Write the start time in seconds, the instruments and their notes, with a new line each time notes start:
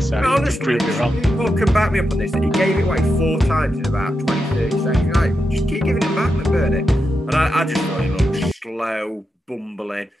Already playing: fm bass C2, tine electric piano D#3 C4 D4 A#4
0.37 fm bass C2, closed hi-hat
0.60 tine electric piano D#3 C4 D4 A#4
0.80 snare, closed hi-hat
1.03 fm bass C2
1.23 tine electric piano D#3 G#3 A#3 G4, kick, closed hi-hat
1.47 fm bass F2, closed hi-hat
1.67 fm bass F1, kick, closed hi-hat
1.90 tine electric piano D#3 G#3 A#3 G4
2.11 closed hi-hat
2.33 fm bass D#2, tine electric piano D#3 G#3 A#3 G4
2.54 snare, closed hi-hat
2.77 fm bass F1
2.97 fm bass D#1, tine electric piano D#3 G#3 A#3 G4, closed hi-hat
3.41 fm bass G#1, tine electric piano D3 A#3 C4 G4, kick, closed hi-hat
3.84 fm bass G#1, closed hi-hat
4.07 tine electric piano D3 A#3 C4 G4
4.28 snare, closed hi-hat
4.51 fm bass G#1
4.70 tine electric piano D#3 G#3 A#3 G4, closed hi-hat
4.94 fm bass F2, kick, closed hi-hat
5.14 fm bass F1, kick, closed hi-hat
5.37 tine electric piano D#3 G#3 A#3 G4
5.58 closed hi-hat
5.81 fm bass D#2, tine electric piano D#3 G#3 A#3 G4
6.02 snare, closed hi-hat
6.25 fm bass F1
6.45 fm bass D#1, tine electric piano D#3 G#3 A#3 G4, closed hi-hat
6.88 fm bass C2, tine electric piano D#3 C4 D4 A#4, kick, closed hi-hat
7.32 fm bass C2, closed hi-hat
7.54 tine electric piano D#3 C4 D4 A#4
7.75 snare, closed hi-hat
7.99 fm bass C2
8.18 tine electric piano D#3 G#3 A#3 G4, kick, closed hi-hat
8.42 fm bass F2, closed hi-hat